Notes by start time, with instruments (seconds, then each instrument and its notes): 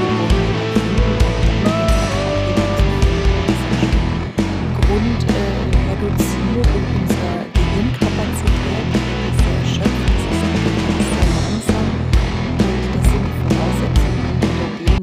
Already playing: distorted electric guitar D3 F#3 A3 D4, alto saxophone F#4
0.09 picked electric bass A2, distorted electric guitar D3 A3 D4
0.29 picked electric bass A1, distorted electric guitar A2 E3 A3 C4 E4, alto saxophone G4, kick, crash
0.48 alto saxophone G4
0.52 distorted electric guitar A2 E3 A3, picked electric bass A2, alto saxophone A4
0.75 picked electric bass A1, distorted electric guitar A2 E3 A3, snare, crash
0.98 picked electric bass A1, distorted electric guitar A2 E3 A3, alto saxophone B4, kick
1.20 picked electric bass A1, distorted electric guitar A2 E3 A3, kick, crash
1.41 picked electric bass A1, distorted electric guitar A2 E3 A3 C4 E4, kick
1.65 picked electric bass A1, distorted electric guitar A2 E3 A3 C4 E4, alto saxophone E5, snare, crash
1.88 picked electric bass G1, distorted electric guitar G2 D3 G3 B3 D4, kick, crash
2.10 picked electric bass G1, distorted electric guitar G2 D3 G3, alto saxophone D5, crash
2.33 picked electric bass G1, distorted electric guitar G2 D3 G3
2.57 picked electric bass G1, distorted electric guitar G2 D3 G3, alto saxophone D5, snare, crash
2.79 picked electric bass G1, distorted electric guitar G2 D3 G3, alto saxophone G4, kick
3.01 picked electric bass E1, distorted electric guitar E2 B2 E3 G3, kick, crash
3.05 distorted electric guitar B3 E4
3.24 picked electric bass E1, distorted electric guitar E2 B2 E3, kick
3.47 picked electric bass B1, distorted electric guitar E2 B2 E3, snare, crash
3.70 picked electric bass B1, distorted electric guitar E2 B2 E3, snare
3.83 snare
3.92 picked electric bass E1, distorted electric guitar E2 B2 E3, kick, crash
4.14 picked electric bass E1, distorted electric guitar E2 B2
4.25 muted picked electric bass stroke, muted distorted electric guitar stroke, muted overdriven electric guitar stroke
4.37 picked electric bass F#1, distorted electric guitar F#2 C#3 F#3, snare, crash
4.61 picked electric bass E1, distorted electric guitar E2 B2
4.82 picked electric bass E1, distorted electric guitar E2 B2 E3, kick, crash
5.17 picked electric bass E1, distorted electric guitar E2 B2
5.27 picked electric bass B1, distorted electric guitar B2 F#3 B3, snare, crash
5.62 picked electric bass E1, distorted electric guitar E2 B2
5.73 picked electric bass E1, distorted electric guitar E2 B2, kick, crash
5.85 picked electric bass E1, distorted electric guitar E2 B2
5.95 picked electric bass E1, distorted electric guitar E2 B2
6.07 picked electric bass E1, distorted electric guitar E2 B2
6.18 picked electric bass B1, distorted electric guitar B2 F#3 B3, snare, crash
6.53 picked electric bass E1, distorted electric guitar E2 B2
6.64 picked electric bass G1, distorted electric guitar G2 D3, kick, crash
6.75 picked electric bass E1, distorted electric guitar E2 B2
6.87 picked electric bass E1, distorted electric guitar E2 B2
6.99 picked electric bass E1, distorted electric guitar E2 B2
7.09 picked electric bass E1, distorted electric guitar E2 B2 E3, snare, crash
7.32 muted overdriven electric guitar stroke, muted picked electric bass stroke, muted distorted electric guitar stroke
7.56 picked electric bass E1, distorted electric guitar E2 B2 E3, kick, crash
7.80 picked electric bass E1, distorted electric guitar E2 B2
7.90 muted overdriven electric guitar stroke, muted distorted electric guitar stroke, muted picked electric bass stroke
8.01 picked electric bass F#1, distorted electric guitar F#2 C#3 F#3, snare, crash
8.23 picked electric bass E1, distorted electric guitar E2 B2
8.46 picked electric bass E1, distorted electric guitar E2 B2 E3, kick, crash
8.81 picked electric bass E1, distorted electric guitar E2 B2
8.91 picked electric bass B1, distorted electric guitar B2 F#3 B3, snare, crash
9.27 picked electric bass E1, distorted electric guitar E2 B2
9.38 picked electric bass E1, distorted electric guitar E2 B2, kick, crash
9.49 picked electric bass E1, distorted electric guitar E2 B2
9.61 picked electric bass E1, distorted electric guitar E2 B2
9.71 picked electric bass E1, distorted electric guitar E2 B2
9.84 picked electric bass B1, distorted electric guitar B2 F#3 B3, snare, crash
10.06 picked electric bass F#1, distorted electric guitar F#2 C#3 F#3, kick
10.29 picked electric bass E2, distorted electric guitar E3 B3 E4, snare
10.43 snare
10.53 picked electric bass A1, distorted electric guitar A2 E3 A3, snare
10.66 snare
10.75 picked electric bass E1, distorted electric guitar E2 B2 E3, snare
10.89 snare
10.99 picked electric bass B1, distorted electric guitar B2 F#3, snare
11.09 picked electric bass D2, distorted electric guitar D3 A3, snare
11.21 picked electric bass E1, distorted electric guitar E2 B2 E3, kick, crash
11.45 picked electric bass E1, distorted electric guitar E2 B2
11.55 muted distorted electric guitar stroke, muted overdriven electric guitar stroke, muted picked electric bass stroke
11.67 picked electric bass F#1, distorted electric guitar F#2 C#3 F#3, snare, crash
11.91 picked electric bass E1, distorted electric guitar E2 B2
12.13 picked electric bass E1, distorted electric guitar E2 B2 E3, kick, crash
12.48 picked electric bass E1, distorted electric guitar E2 B2
12.59 picked electric bass B1, distorted electric guitar B2 F#3 B3, snare, crash
12.93 picked electric bass E1, distorted electric guitar E2 B2
13.05 picked electric bass E1, distorted electric guitar E2 B2, kick, crash
13.16 picked electric bass E1, distorted electric guitar E2 B2
13.28 picked electric bass E1, distorted electric guitar E2 B2
13.40 picked electric bass E1, distorted electric guitar E2 B2
13.50 picked electric bass B1, distorted electric guitar B2 F#3 B3, snare, crash
13.85 picked electric bass E1, distorted electric guitar E2 B2
13.96 picked electric bass G1, distorted electric guitar G2 D3, kick, crash
14.07 picked electric bass E1, distorted electric guitar E2 B2
14.18 picked electric bass E1, distorted electric guitar E2 B2
14.29 picked electric bass E1, distorted electric guitar E2 B2
14.40 picked electric bass E1, distorted electric guitar E2 B2 E3, snare, crash
14.64 muted distorted electric guitar stroke, muted overdriven electric guitar stroke, muted picked electric bass stroke
14.85 picked electric bass E1, distorted electric guitar E2 B2 E3, kick, crash